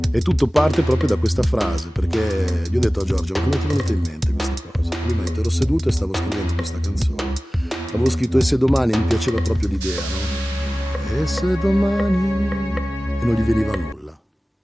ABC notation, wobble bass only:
X:1
M:4/4
L:1/16
Q:"Swing 16ths" 1/4=172
K:C#m
V:1 name="Wobble bass" clef=bass
E,,4- E,, z E,,8- E,, C,, | C,,4 z2 E,,8- E,,2- | E,,4- E,, z E,,4 G,, E,,3 z2 | C,,4 z2 E,,8- E,,2- |
E,,4- E,, z E,,8- E,, C,, | C,,4 z2 E,,8- E,,2- | E,,4- E,, z E,,8 C,,2 | C,,16- |
C,,16- | C,,16 |]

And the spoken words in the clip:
E tutto parte proprio da questa frase, perché gli ho detto a Giorgio, ma come ti è venuta in mente questa cosa? E lui mi ha detto, ero seduto e stavo scrivendo questa canzone. Avevo scritto, e se domani, mi piaceva proprio l'idea, no? E se domani... E non gli veniva nulla.